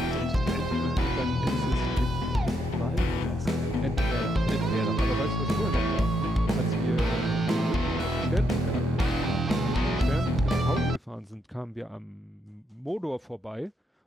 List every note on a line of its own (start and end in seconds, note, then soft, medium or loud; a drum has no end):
0.00 0.16 E1 medium
0.00 0.20 E2 medium
0.00 0.20 B2 medium
0.00 0.20 E3 loud
0.00 0.11 G5 medium
0.11 0.34 E5 medium
0.20 0.41 E1 medium
0.20 0.44 E2 medium
0.20 0.44 B2 medium
0.34 0.59 C5 medium
0.34 kick medium
0.46 0.66 E1 medium
0.46 0.69 E2 medium
0.46 0.69 B2 medium
0.46 snare loud
0.46 open hi-hat soft
0.60 0.96 C5 medium
0.71 0.92 E2 medium
0.71 0.95 E2 medium
0.71 0.95 B2 medium
0.96 1.17 E1 loud
0.96 1.21 E2 medium
0.96 1.21 B2 medium
0.96 1.21 E3 medium
0.96 2.44 B4 medium
0.96 kick loud
0.96 open hi-hat soft
1.21 1.42 E1 medium
1.21 1.45 E2 medium
1.21 1.45 B2 medium
1.47 1.67 D2 medium
1.47 1.70 E2 medium
1.47 1.71 B2 medium
1.47 snare loud
1.47 open hi-hat medium
1.72 1.92 B1 medium
1.72 1.96 E2 medium
1.72 1.97 B2 loud
1.72 1.97 E3 medium
1.72 kick medium
1.96 2.17 E1 loud
1.96 2.20 E2 medium
1.96 2.20 B2 medium
1.96 kick loud
1.96 open hi-hat medium
2.21 2.42 E1 medium
2.21 2.45 E2 medium
2.21 2.45 B2 medium
2.35 kick medium
2.47 2.67 E1 medium
2.47 2.70 E2 medium
2.47 2.70 B2 medium
2.47 snare loud
2.47 open hi-hat soft
2.72 2.92 E1 medium
2.72 2.95 E2 medium
2.72 2.95 B2 medium
2.97 3.17 E1 loud
2.97 3.21 E2 medium
2.97 3.21 B2 medium
2.97 3.21 E3 medium
2.97 kick loud
2.97 open hi-hat medium
3.21 3.42 E1 medium
3.21 3.45 E2 medium
3.21 3.45 B2 medium
3.45 3.66 E2 loud
3.45 3.71 E2 medium
3.45 3.71 B2 medium
3.45 snare loud
3.45 open hi-hat medium
3.70 3.92 G#1 medium
3.70 3.96 E2 medium
3.70 3.96 B2 medium
3.98 4.18 A1 medium
3.98 4.22 A2 medium
3.98 4.22 E3 medium
3.98 4.22 A3 loud
3.98 4.11 G5 loud
3.98 kick loud
3.98 open hi-hat medium
4.11 4.35 E5 medium
4.22 4.42 A1 medium
4.22 4.45 A2 medium
4.22 4.45 E3 medium
4.36 4.60 C5 medium
4.36 kick medium
4.47 4.67 A1 medium
4.47 4.71 A2 medium
4.47 4.71 E3 medium
4.47 snare loud
4.47 open hi-hat medium
4.62 4.98 C5 loud
4.71 4.92 A2 medium
4.71 4.96 A2 medium
4.71 4.96 E3 medium
4.98 5.18 A1 loud
4.98 5.22 A2 medium
4.98 5.22 E3 loud
4.98 5.23 A3 loud
4.98 6.45 C#5 medium
4.98 kick loud
4.98 open hi-hat medium
5.21 5.42 A1 medium
5.21 5.46 A2 medium
5.21 5.46 E3 medium
5.47 5.68 F#1 medium
5.47 5.71 A2 medium
5.47 5.71 E3 medium
5.47 snare loud
5.47 open hi-hat medium
5.73 5.94 E2 medium
5.73 5.97 A2 medium
5.73 5.97 E3 medium
5.73 5.97 A3 medium
5.73 kick medium
5.98 6.18 A1 loud
5.98 6.21 A2 medium
5.98 6.21 E3 medium
5.98 kick loud
5.98 open hi-hat medium
6.21 6.42 A1 medium
6.21 6.46 A2 medium
6.21 6.46 E3 medium
6.36 kick medium
6.47 6.68 A1 medium
6.47 6.71 A2 medium
6.47 6.71 E3 medium
6.47 snare loud
6.47 open hi-hat medium
6.72 6.93 A1 medium
6.72 6.96 A2 medium
6.72 6.96 E3 medium
6.98 7.19 A1 loud
6.98 7.21 A2 medium
6.98 7.22 E3 loud
6.98 7.22 A3 loud
6.98 7.23 E5 medium
6.98 7.23 G5 medium
6.98 kick loud
6.98 open hi-hat medium
7.23 7.43 A1 medium
7.23 7.46 A2 medium
7.23 7.46 E3 medium
7.23 7.47 E5 medium
7.23 7.49 G5 medium
7.47 7.68 A2 medium
7.47 7.71 A2 medium
7.47 7.71 E3 medium
7.47 7.72 G4 medium
7.47 7.73 E5 loud
7.47 snare loud
7.47 open hi-hat medium
7.73 7.94 E1 loud
7.73 7.97 E2 medium
7.73 7.98 B2 loud
7.73 7.98 E3 loud
7.73 7.97 G#4 medium
7.73 7.99 E5 loud
7.73 kick medium
7.98 8.19 E1 loud
7.98 8.22 E2 medium
7.98 8.23 B2 medium
7.98 8.23 E3 loud
7.98 8.24 E5 medium
7.98 open hi-hat medium
8.24 8.44 E1 medium
8.24 8.47 E2 medium
8.24 8.47 B2 medium
8.37 kick medium
8.49 8.70 E1 medium
8.49 8.72 E2 medium
8.49 8.72 B2 medium
8.49 snare loud
8.49 open hi-hat medium
8.74 8.94 E2 medium
8.74 8.97 E2 medium
8.74 8.97 B2 medium
8.99 9.20 E1 loud
8.99 9.23 E2 loud
8.99 9.23 B2 medium
8.99 9.24 E3 medium
8.99 9.23 B4 medium
8.99 9.23 G5 medium
8.99 kick loud
8.99 open hi-hat medium
9.24 9.45 E1 medium
9.24 9.47 E2 medium
9.24 9.47 B2 medium
9.24 9.48 B4 medium
9.24 9.49 G5 loud
9.48 9.70 D2 loud
9.48 9.73 E2 medium
9.48 9.73 B2 medium
9.48 9.72 G#4 medium
9.48 9.72 E5 medium
9.48 snare loud
9.48 open hi-hat medium
9.73 9.95 B1 medium
9.73 9.99 E2 loud
9.73 9.99 B2 loud
9.73 10.00 E3 loud
9.73 9.98 G#4 medium
9.73 9.98 E5 medium
9.73 kick medium
10.00 10.21 E1 medium
10.00 10.24 E2 medium
10.00 10.24 B2 medium
10.00 10.25 E5 loud
10.00 kick loud
10.00 open hi-hat medium
10.26 10.46 E1 medium
10.26 10.49 E2 medium
10.26 10.49 B2 medium
10.39 kick medium
10.48 10.72 E1 medium
10.48 10.74 E2 medium
10.48 10.74 B2 medium
10.48 10.74 D5 loud
10.48 snare loud
10.48 open hi-hat soft
10.76 10.96 E1 medium
10.76 10.96 E2 medium
10.76 10.96 B2 medium
10.76 10.89 G5 loud
10.90 10.96 E5 medium